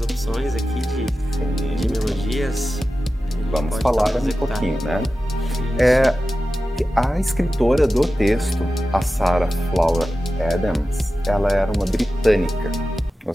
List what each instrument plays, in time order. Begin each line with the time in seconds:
Already playing: 808-style bass F1, ambient pad F3 C4 D#4 G#4 G5
0.03 closed hi-hat
0.09 snare, closed hi-hat
0.34 closed hi-hat
0.46 808-style bass C2
0.59 closed hi-hat
0.84 closed hi-hat
1.08 808-style bass F1, ambient pad F5, kick, closed hi-hat
1.33 closed hi-hat
1.58 closed hi-hat
1.82 808-style bass F1, kick, closed hi-hat
1.89 closed hi-hat
1.95 closed hi-hat
2.01 closed hi-hat
2.07 snare, closed hi-hat
2.32 closed hi-hat
2.57 closed hi-hat
2.82 808-style bass F1, kick, closed hi-hat
3.06 808-style bass D#1, ambient pad D#3 A#3 G4 D#5 A#5, kick, closed hi-hat
3.31 closed hi-hat
3.56 closed hi-hat
3.81 808-style bass D#1, kick, closed hi-hat
3.87 closed hi-hat
3.93 closed hi-hat
4.00 closed hi-hat
4.06 snare, closed hi-hat
4.31 closed hi-hat
4.55 closed hi-hat
4.80 closed hi-hat
5.05 808-style bass D#1, ambient pad F5, kick, closed hi-hat
5.30 closed hi-hat
5.55 closed hi-hat
5.79 808-style bass D#1, kick, open hi-hat
6.04 snare, closed hi-hat
6.29 closed hi-hat
6.54 closed hi-hat
6.78 808-style bass D#1, kick, closed hi-hat
7.03 808-style bass F1, ambient pad F3 C4 G#4 D#5 G5, kick, closed hi-hat
7.28 closed hi-hat
7.53 closed hi-hat
7.78 808-style bass F1, kick, closed hi-hat
7.84 closed hi-hat
7.90 closed hi-hat
7.96 closed hi-hat
8.03 snare, closed hi-hat
8.27 closed hi-hat
8.40 808-style bass C2
8.52 closed hi-hat
8.77 closed hi-hat
9.01 808-style bass F1, ambient pad F5, kick, closed hi-hat
9.26 closed hi-hat
9.51 closed hi-hat
9.76 808-style bass F1, kick, closed hi-hat
9.82 closed hi-hat
9.88 closed hi-hat
9.95 closed hi-hat
10.01 snare, closed hi-hat
10.26 closed hi-hat
10.51 closed hi-hat
10.75 808-style bass F1, kick, closed hi-hat
11.00 808-style bass D#1, ambient pad D#3 A#3 G4 D#5 A#5, kick, closed hi-hat
11.25 closed hi-hat
11.50 closed hi-hat
11.74 808-style bass D#1, kick, closed hi-hat
11.81 closed hi-hat
11.87 closed hi-hat
11.93 closed hi-hat
11.99 snare, closed hi-hat
12.24 closed hi-hat
12.49 closed hi-hat
12.74 closed hi-hat
12.98 808-style bass D#1, kick, closed hi-hat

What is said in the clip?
opções aqui de, Sim, de melodias? Vamos falar um pouquinho, né? É, a escritora do texto a Sarah Flower Adams, ela era uma britânica, ou